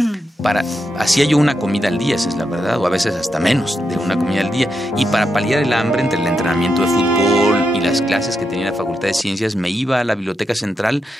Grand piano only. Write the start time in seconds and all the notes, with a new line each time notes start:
0.39 F2
0.57 C3
0.74 C4
0.92 F4
1.09 G#4
1.25 C5
1.41 F5
1.58 C5
1.73 G#4
1.90 A#2
2.08 F3
2.24 C#4
2.41 F4
2.58 A#4
2.74 C#5
2.92 F5
3.09 C#5
3.25 A#4
3.42 G#2
3.59 G#3
3.76 C4
3.92 F4
4.10 C5
4.26 F4
4.43 F5
4.60 C5
4.75 F4
4.93 G#2
5.09 D#3
5.25 A#3
5.42 D#4
5.58 G#4
5.73 A#4
5.90 D#5
6.07 A#4
6.23 G#4
6.39 F2
6.56 C3
6.72 C4
6.88 F4
7.04 G#4
7.20 C5
7.36 F5
7.52 C5
7.68 G#4
7.85 A#2
8.02 F3
8.18 C#4
8.36 F4
8.53 A#4
8.69 C#5
8.86 F5
9.03 C#5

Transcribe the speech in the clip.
para hacía yo una comida al día, esa es la verdad, o a veces hasta menos de una comida al día. Y para paliar el hambre entre el entrenamiento de fútbol y las clases que tenía en la Facultad de Ciencias, me iba a la Biblioteca Central